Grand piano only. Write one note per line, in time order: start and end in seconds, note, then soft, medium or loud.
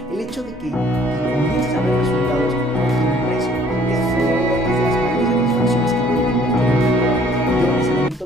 0.00 0.68 B1 soft
0.00 0.68 B3 soft
0.00 0.68 D#4 soft
0.00 0.68 F#4 soft
0.73 1.23 B1 medium
0.73 1.23 B2 medium
1.25 1.71 B3 medium
1.25 1.71 F#4 medium
1.76 2.24 B1 medium
1.76 2.24 B2 medium
2.26 2.70 B3 medium
2.26 2.70 F#4 medium
2.74 3.20 B1 medium
2.74 3.19 B2 medium
3.22 3.65 B3 medium
3.22 3.65 F#4 medium
3.69 4.16 B1 medium
3.69 4.16 B2 medium
4.17 4.61 B3 medium
4.17 4.62 E4 medium
4.17 4.62 G#4 medium
4.65 5.11 B1 medium
4.65 5.12 B2 medium
5.14 5.57 B3 medium
5.14 5.57 E4 medium
5.14 5.58 G#4 medium
5.59 6.06 B1 medium
5.59 6.06 B2 medium
6.08 6.50 B3 medium
6.08 6.50 E4 medium
6.08 6.50 G#4 medium
6.54 6.99 B1 medium
6.54 6.99 B2 medium
6.99 7.42 B3 medium
6.99 7.42 F#4 medium
6.99 7.43 B4 medium
7.47 7.93 B1 medium
7.47 7.93 B2 medium
7.95 8.09 B3 medium
7.95 8.09 F#4 medium
7.95 8.09 B4 medium